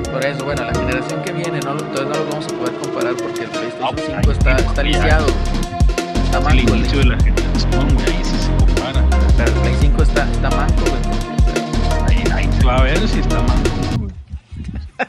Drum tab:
HH |x-x-x-x-x-x-x-x-|x-x-x-x-x-x-x-x-|x-x-x-x---------|x-x-x-x-xxxxx-xx|
SD |----------------|----------------|----------------|----oo-----ooooo|
BD |----------------|----------------|----------------|o-o-------o-----|

HH |x-x-x-xxxxxxx-xx|x-x-x-x-xxxxx-xx|x-x-x-x-xxxxx-xx|x-x-x-x-xxxxx-xx|
SD |---ooooo--oooo-o|----ooo----ooooo|---ooo---ooooooo|---ooo-----ooo-o|
BD |--o-------o-----|o-o-------o-----|--o-------o-----|o-o-------o-----|

HH |x-x-x-xxxxxxx-xx|x-x-x-x-xxxxx-xx|
SD |---ooooo--oooo-o|---oooo---oooooo|
BD |--o-------o-----|o-o-------o-----|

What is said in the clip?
por eso, bueno, la generación que viene, no, lo- entonces no los vamos a poder comparar porque el PlayStation No, 5 ahí está, sí, está lisiado, güey. Está Es el manco. el inicio de la generación, güey. Ahí sí se compara. Pero el Play 5 está, está manco, güey, porque, o sea, ahí, ahí se va a ver si está manco, ¿no? güey?